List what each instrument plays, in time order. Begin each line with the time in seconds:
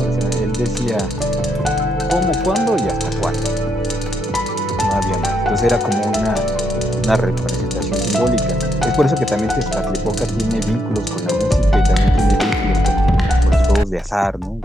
Already playing: ambient pad B2 G3 A3 D4 B4, synth texture A4, felt piano D5
0.21 closed hi-hat
0.32 closed hi-hat
0.55 closed hi-hat
0.66 closed hi-hat
0.77 ambient pad D2 D3 E4 C5, closed hi-hat
0.88 closed hi-hat
0.99 closed hi-hat
1.11 closed hi-hat
1.20 felt piano D5, closed hi-hat
1.33 closed hi-hat
1.44 closed hi-hat
1.55 closed hi-hat
1.65 felt piano F#5, closed hi-hat
1.78 closed hi-hat
2.00 closed hi-hat
2.10 felt piano F#5, closed hi-hat
2.22 closed hi-hat
2.33 closed hi-hat
2.45 closed hi-hat
2.55 ambient pad A2 E3 G3 D4 B4, felt piano G5, closed hi-hat
2.67 closed hi-hat
2.78 closed hi-hat
2.90 closed hi-hat
3.01 closed hi-hat
3.12 closed hi-hat
3.23 closed hi-hat
3.34 closed hi-hat
3.38 closed hi-hat
3.42 felt piano D5, closed hi-hat
3.46 closed hi-hat
3.49 closed hi-hat
3.53 closed hi-hat
3.57 closed hi-hat
3.85 closed hi-hat
3.90 closed hi-hat
4.01 closed hi-hat
4.13 closed hi-hat
4.24 closed hi-hat
4.34 ambient pad G2 A3 F#4, felt piano B5, closed hi-hat
4.46 closed hi-hat
4.57 closed hi-hat
4.69 closed hi-hat
4.79 felt piano A5, closed hi-hat
4.91 closed hi-hat
5.02 closed hi-hat
5.14 closed hi-hat
5.23 felt piano G5, closed hi-hat
5.46 felt piano F#5
5.58 closed hi-hat
5.69 closed hi-hat
5.81 closed hi-hat
5.90 felt piano G5, closed hi-hat
6.03 closed hi-hat
6.13 ambient pad B2 F#3 D4, felt piano E5, closed hi-hat
6.25 closed hi-hat
6.35 felt piano D5, closed hi-hat
6.48 closed hi-hat
6.59 closed hi-hat
6.70 closed hi-hat
6.81 closed hi-hat
6.93 closed hi-hat
7.04 closed hi-hat
7.15 closed hi-hat
7.37 closed hi-hat
7.49 closed hi-hat
7.54 closed hi-hat
7.71 closed hi-hat
7.82 closed hi-hat
7.92 ambient pad D2 D3 E4 C5, felt piano D5, closed hi-hat
7.96 closed hi-hat
7.99 closed hi-hat
8.02 closed hi-hat
8.05 closed hi-hat
8.07 closed hi-hat
8.10 closed hi-hat
8.13 felt piano E5, closed hi-hat
8.16 closed hi-hat
8.27 closed hi-hat
8.38 closed hi-hat
8.49 closed hi-hat
8.61 closed hi-hat
8.72 closed hi-hat
8.81 felt piano F#5, closed hi-hat
8.94 closed hi-hat
9.17 closed hi-hat
9.28 closed hi-hat
9.39 closed hi-hat
9.49 felt piano F#5, closed hi-hat
9.61 closed hi-hat
9.71 ambient pad A2 E3 G3 D4 B4, felt piano E5, closed hi-hat
9.84 closed hi-hat
9.95 closed hi-hat
10.06 closed hi-hat
10.10 closed hi-hat
10.14 closed hi-hat
10.17 closed hi-hat
10.21 closed hi-hat
10.25 closed hi-hat
10.29 closed hi-hat
10.40 closed hi-hat
10.51 closed hi-hat
10.62 closed hi-hat
10.96 closed hi-hat
11.07 closed hi-hat
11.18 closed hi-hat
11.28 felt piano C5, closed hi-hat
11.41 closed hi-hat
11.51 sub bass G1, ambient pad F#3 G3 D4 A4 B4, felt piano D5, kick, closed hi-hat
11.63 closed hi-hat
11.73 felt piano F#5
11.85 closed hi-hat
11.96 finger snap, closed hi-hat
12.08 kick
12.18 felt piano G5, open hi-hat
12.30 closed hi-hat
12.40 felt piano F#5, snare, closed hi-hat
12.52 finger snap, kick
12.64 sub bass G1
12.75 closed hi-hat
12.85 felt piano G5, closed hi-hat
12.97 sub bass G1
13.08 kick, high tom
13.14 kick
13.20 finger snap, kick
13.25 kick
13.29 sub bass B1, ambient pad A3 B3, felt piano F#5, closed hi-hat
13.42 closed hi-hat
13.52 felt piano E5, kick, open hi-hat
13.64 closed hi-hat
13.70 closed hi-hat
13.75 finger snap, closed hi-hat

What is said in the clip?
O sea, él decía cómo, cuándo y hasta cuándo. No había más. Entonces era como una, una representación simbólica. Es por eso que también Tezcatlipoca tiene vínculos con la música y también tiene vínculos con, los juegos de azar, ¿no?